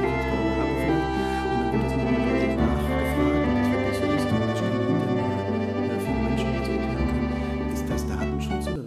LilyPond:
<<
  \new Staff \with { instrumentName = "Violin" } { \time 6/8 \key a \minor \tempo 4. = 69 e''4. g''4. | \key g \major e''4. d''4.~ | d''2.~ | d''4. e''4. |
d''4. d''8 e''8 fis''16 d''16 | }
  \new Staff \with { instrumentName = "Violin" } { \time 6/8 \key a \minor a'4. g'4. | \key g \major g'4. fis'4. | g'4. fis'4. | g'2.~ |
g'4. fis'4 r8 | }
  \new Staff \with { instrumentName = "Grand piano" } { \time 6/8 \key a \minor c,8 <g g'>8 <e' g'>8 <e' g'>8 <g g'>8 <e' g'>8 | \key g \major c,8 <a g'>8 <e' g'>8 d,8 <a fis'>8 <d' fis'>8 | g,8 <b g'>8 <d' g'>8 a,8 <c' fis'>8 <d' fis'>8 | g,8 <b g'>8 <d' g'>8 c,8 <c' g'>8 <e' g'>8 |
d,8 <b g'>8 <d' g'>8 d,8 <a fis'>8 <d' fis'>8 | }
  \new Staff \with { instrumentName = "Cello" } { \time 6/8 \key a \minor f'8 e'8 d'16 c'16 e'8 r4 | \key g \major a8 b8 c'16 a16 b8 c'8 d'8 | b8 c'8 d'16 b16 a8 fis8 e16 fis16 | g8 a8 b16 g16 a8. g16 a8 |
b4. r4. | }
>>